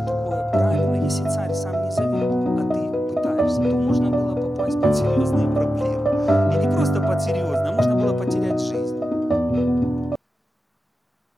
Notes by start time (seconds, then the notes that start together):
Already playing: D2 A2 C4 C5 F5
0.07 C5
0.31 F5
0.53 G2 E5
0.70 D3
0.79 B4
0.86 B3
1.01 D3
1.25 E5
1.49 B4
1.73 E5
1.97 B2 D#5
2.12 F#3
2.21 B4
2.30 B3
2.46 F#3 D#4
2.70 D#5
2.93 B4
3.16 D#5
3.24 D#4
3.39 E2 D5
3.56 B2
3.65 B4
3.72 B3
3.89 B2 D4
4.13 D5
4.37 B4
4.59 D5
4.68 D4
4.83 D2 D5
4.99 A2
5.06 C5
5.16 C4
5.33 A2 D4
5.56 D5
5.81 C5
6.06 D5
6.12 D4
6.28 G2 E5
6.46 D3
6.54 B4
6.62 B3
6.77 D3
7.03 E5
7.28 B4
7.53 E5
7.78 B2 D#5
7.93 F#3
8.03 B4
8.27 F#3 D#4
8.50 D#5
8.74 B4
9.02 D#5
9.11 D#4
9.30 E2 D5
9.49 B2
9.57 B4
9.67 B3
9.82 B2 D4
10.12 D5